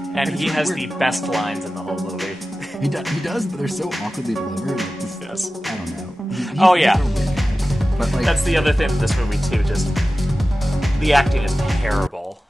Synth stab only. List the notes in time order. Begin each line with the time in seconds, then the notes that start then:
0.90 F#3 C#4 C#5
1.23 F#3 C#4 C#5
1.88 F#3 C#4 C#5
4.35 F#3 C#4 C#5
4.68 F#3 C#4 C#5
7.81 F#3 C#4 C#5
8.13 F#3 C#4 C#5
8.78 F#3 C#4 C#5
11.26 F#3 C#4 C#5
11.59 F#3 C#4 C#5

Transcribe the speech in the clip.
And, it's he really has weird. the best lines in the whole movie. He, do, he does, but they're so awkwardly delivered. Like this. Yes. I don't know. He, he- Oh, yeah. he's a weird guy. But like, That's the other thing in this movie, too. Just. The acting is terrible.